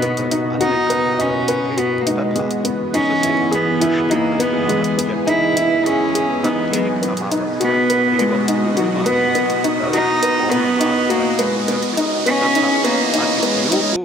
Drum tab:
HH |xxx-x-x-x-x-x-x-|xxx-x-x-x-x-x-x-|xxx-x-x-x-x-x-x-|xxx-x-x-x-x-x-x-|

HH |xxx-x-x-x-x-x-x-|xxx-x-x-x-x-x-x-|